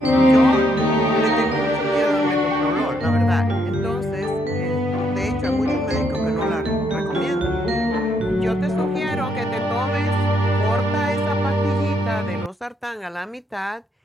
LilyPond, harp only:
\new Staff \with { instrumentName = "Harp" } { \time 6/8 \key g \minor \tempo 4. = 81 <ees g>4 <c' ees'>8 ees8 des'8 <des' ees'>8 | d4 <d' g'>8 d8 d'8 <d' fis'>8 | g,8 d8 g8 d8 d'8 g8 | g,8 d8 g8 d8 f'8 g8 |
ees8 ees'8 <ees' g'>8 ees8 des'8 <des' g'>8 | d8 a8 c'8 a8 d'8 c'8 | <g, g bes d' g' d''>2.~ | <g, g bes d' g' d''>2. | }